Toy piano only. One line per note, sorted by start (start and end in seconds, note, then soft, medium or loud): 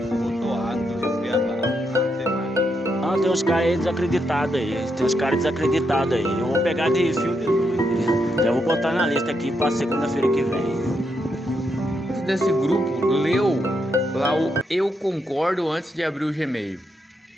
0.00 0.37 A#4 medium
1.03 1.32 A4 medium
1.33 1.65 C5 medium
1.63 1.92 D5 medium
1.95 2.24 C5 medium
2.26 2.54 A#4 medium
2.56 2.88 C5 medium
2.86 3.18 A#4 medium
3.15 3.45 G4 medium
3.47 4.67 F4 medium
5.02 5.16 G4 medium
5.32 5.61 F4 medium
5.63 5.96 G4 medium
5.93 6.26 A4 medium
6.25 6.54 A#4 medium
6.55 6.87 C5 medium
6.86 7.18 G4 medium
7.17 7.46 A#4 medium
7.47 7.80 G4 medium
7.79 8.07 F4 medium
8.08 8.40 F4 medium
8.38 8.71 C5 medium
8.70 8.99 D5 medium
8.99 9.14 C#5 medium
9.16 9.63 A#4 medium
9.62 9.93 A4 medium
9.92 10.24 A#4 medium
10.23 10.55 G4 medium
10.52 11.11 A4 medium
12.41 12.73 G4 medium
12.72 13.04 F4 medium
13.03 13.31 G4 medium
13.33 13.47 A4 medium
13.65 13.93 A#4 medium
13.94 14.23 C5 medium
14.25 14.57 D5 medium
14.56 14.61 C#5 medium